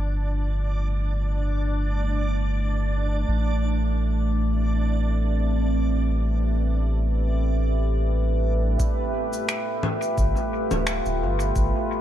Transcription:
Already playing: G1 A3 D4 F4 G4 B4 D5 E5
3.28 A1
3.64 C4
8.80 kick, shaker
9.00 F4
9.33 shaker
9.49 finger snap, shaker
9.83 low conga
10.02 shaker
10.18 G1, kick, shaker
10.36 shaker
10.71 D1, low conga, shaker
10.87 finger snap, shaker
11.05 D1, shaker
11.21 G1
11.40 shaker
11.56 G1, kick, shaker

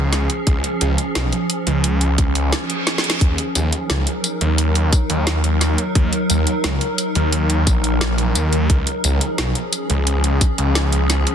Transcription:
Already playing: C#2 F3 C#4 G#4
0.13 snare, closed hi-hat
0.30 closed hi-hat
0.47 C#2, kick, closed hi-hat
0.64 closed hi-hat
0.81 C#2, closed hi-hat
0.98 closed hi-hat
1.15 B1, snare, closed hi-hat
1.32 closed hi-hat
1.50 closed hi-hat
1.67 C#2, closed hi-hat
1.84 closed hi-hat
2.01 closed hi-hat
2.18 C#2, kick, closed hi-hat
2.35 closed hi-hat
2.52 snare, closed hi-hat, reverse cymbal
2.70 closed hi-hat
2.87 snare, closed hi-hat
2.98 snare
3.04 closed hi-hat
3.10 snare
3.21 D#2 F#3 D#4 A#4, kick, closed hi-hat
3.38 closed hi-hat
3.55 D#2, closed hi-hat, tambourine
3.73 closed hi-hat
3.90 C#2, snare, closed hi-hat
4.07 closed hi-hat
4.24 closed hi-hat, tambourine
4.41 D#2, closed hi-hat
4.58 closed hi-hat
4.75 closed hi-hat
4.93 kick, closed hi-hat, tambourine
5.10 D#2, closed hi-hat
5.27 snare, closed hi-hat
5.44 D#2, closed hi-hat
5.61 snare, closed hi-hat, tambourine
5.78 closed hi-hat
5.95 D#2, kick, closed hi-hat
6.13 closed hi-hat
6.30 D#2, closed hi-hat, tambourine
6.47 closed hi-hat
6.64 C#2, snare, closed hi-hat
6.81 closed hi-hat
6.98 closed hi-hat, tambourine
7.15 D#2, closed hi-hat
7.33 closed hi-hat
7.50 closed hi-hat
7.67 A#1, kick, closed hi-hat, tambourine
7.84 closed hi-hat
8.01 A#1, snare, closed hi-hat
8.18 closed hi-hat
8.35 D#2, closed hi-hat, tambourine
8.53 closed hi-hat
8.70 C#2 F3 C#4 G#4, kick, closed hi-hat
8.87 closed hi-hat
9.04 C#2, closed hi-hat, tambourine
9.21 closed hi-hat
9.38 B1, snare, closed hi-hat
9.55 closed hi-hat
9.73 closed hi-hat, tambourine
9.90 C#2, closed hi-hat
10.07 closed hi-hat
10.24 closed hi-hat
10.41 kick, closed hi-hat, tambourine
10.58 C#2, closed hi-hat
10.75 snare, closed hi-hat
10.92 C#2, closed hi-hat
11.10 snare, closed hi-hat, tambourine
11.27 closed hi-hat

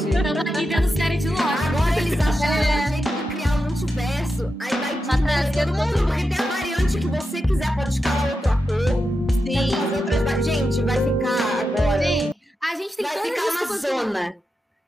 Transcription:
Already playing: D#3 G3 A3 D4 D#4 G4 A4
0.11 kick, closed hi-hat
0.35 closed hi-hat
0.54 closed hi-hat
0.78 kick
0.95 G1, closed hi-hat
1.37 snare, clap, closed hi-hat
1.61 F1
1.78 A1, kick, closed hi-hat
2.20 A#1 G3 C4 D4, kick, closed hi-hat
2.62 kick, closed hi-hat
2.87 C2, closed hi-hat
3.03 snare, clap, closed hi-hat
3.28 muted fretless electric bass stroke
3.45 A#1, kick, closed hi-hat
3.69 closed hi-hat
3.88 closed hi-hat
4.30 closed hi-hat
4.70 snare, clap, closed hi-hat
5.11 C2, kick, closed hi-hat
5.53 D2, closed hi-hat
5.95 D2, kick, closed hi-hat
6.20 closed hi-hat
6.36 snare, clap, closed hi-hat
6.62 muted fretless electric bass stroke
6.78 D#2 F#3 A3 C4, kick, closed hi-hat
7.02 closed hi-hat
7.20 closed hi-hat
7.44 D2, kick
7.63 C2, closed hi-hat
7.86 C2, closed hi-hat
8.03 D2, snare, clap, closed hi-hat
8.44 F#1, kick, closed hi-hat
8.69 closed hi-hat
8.86 G1 F3 A3 A#3 F4, kick, closed hi-hat
9.29 kick, closed hi-hat
9.54 A1, closed hi-hat
9.69 G3 G4, snare, clap, closed hi-hat
9.96 muted fretless electric bass stroke
10.12 G1 A#3 A#4, kick, closed hi-hat
10.35 closed hi-hat
10.54 closed hi-hat
10.96 C4 C5, closed hi-hat
11.37 snare, clap, closed hi-hat
11.77 F1 D4 D5, kick, closed hi-hat
12.20 D#3 G3 A3 D4, closed hi-hat

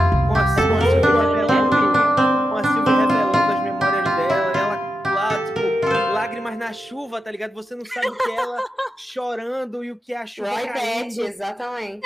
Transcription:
Already playing: C4 D4 F4 G4
0.12 C2
0.35 G4
0.58 F2 A4
0.81 A#4
1.03 D4
1.49 C4
1.72 D4
1.94 D4
2.17 C4
2.64 D4
2.86 C4
3.09 F4
3.34 F4
3.81 G4
4.06 F4
4.30 E4
4.54 F4
5.05 G4
5.30 A4
5.56 A#4
5.82 F4
5.86 A4
5.90 C5 F5

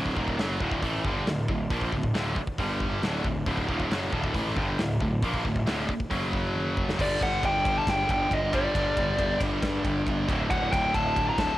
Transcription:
Already playing: D1 D2 A2 D3
0.06 kick
0.16 D#1 D#2 A#2 D#3, kick
0.28 kick
0.39 F#1 F#2 C#3 F#3, snare, open hi-hat
0.60 D1 D2 A2 D3, kick
0.72 kick
0.82 A1 A2 E3 A3, kick, open hi-hat
1.04 G1 G2 D3 G3, kick
1.26 D1 D2 A2, snare, open hi-hat
1.48 D1 D2 A2, kick
1.70 A#1 A#2 F3 A#3, kick, open hi-hat
1.81 kick
1.92 D1 D2 A2, kick
2.03 kick
2.14 D1 D2 A2 D3, snare, open hi-hat
2.36 kick
2.47 kick
2.58 G1 G2 D3 G3, kick, open hi-hat
2.80 kick
3.02 D1 D2 A2 D3, snare, open hi-hat
3.24 D1 D2 A2, kick
3.46 D1 D2 A2 D3, kick, open hi-hat
3.58 kick
3.69 D#1 D#2 A#2 D#3, kick
3.80 kick
3.90 F#1 F#2 C#3 F#3, snare, open hi-hat
4.12 D1 D2 A2 D3, kick
4.24 kick
4.34 A1 A2 E3 A3, kick, open hi-hat
4.57 G1 G2 D3 G3, kick
4.78 D1 D2 A2, snare, open hi-hat
5.01 D1 D2 A2, kick
5.22 A#1 A#2 F3 A#3, kick, open hi-hat
5.34 kick
5.45 D1 D2 A2, kick
5.56 kick
5.66 D1 D2 A2 D3, snare, open hi-hat
5.89 kick
6.00 kick
6.11 F#1 F#2 C#3 F#3, kick, open hi-hat
6.33 kick
6.55 high tom
6.77 kick
6.89 snare
6.98 G1 G2 D3 G3 D5, kick, crash
7.21 G1 F#5, kick, ride
7.43 G1 G5, kick, ride
7.65 kick, ride
7.78 A5
7.87 G1 G5, kick, snare, ride
8.09 G1 G5, kick, ride
8.31 G1 D#5, kick, ride
8.53 G2 D3 G3 D5, kick, ride
8.74 G1 G2 D3 G3, kick, ride
8.96 G1, kick, ride
9.18 G1, kick, ride
9.40 G1, kick, ride
9.62 G2, kick, snare, ride
9.84 G1, kick, ride
10.06 G1, kick, ride
10.28 D1 D2 A2 D3, kick, ride
10.50 D1 F#5, kick, ride
10.73 D1 G5, kick, ride
10.94 D1 A5, kick, ride
11.16 kick, ride
11.29 A#5
11.38 D1 A5, kick, snare, ride

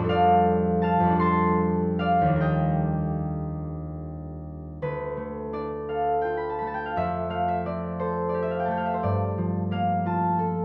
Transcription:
Already playing: F2 G3 F4 A5 B5 C#6 F6
0.00 D4 A4
0.09 D5 F5
0.82 F5 A5
1.00 F2
1.05 G3
1.10 D4
1.15 A4
1.20 A5 C6
1.99 D5 F5
2.21 D#2
2.25 G3
2.31 D4
2.36 A#4
2.40 D#5 G5
4.82 D2 B4
5.17 A3
5.53 D4 D5
5.89 A4 F5
6.22 F4 G5
6.37 B5
6.49 A5
6.59 A3 B5
6.67 A5
6.74 G5
6.86 F5
6.96 F2 E5
7.30 A3 F5
7.48 E5
7.66 C4 D5
7.99 A4 C5
8.29 D5
8.34 G4
8.42 E5
8.51 F5
8.59 G5
8.65 A3 A5
8.71 G5
8.77 F5
8.85 E5
8.94 C5
9.03 G2 D5
9.38 F3
9.71 A#3 F5
10.06 F4 A5
10.39 A4

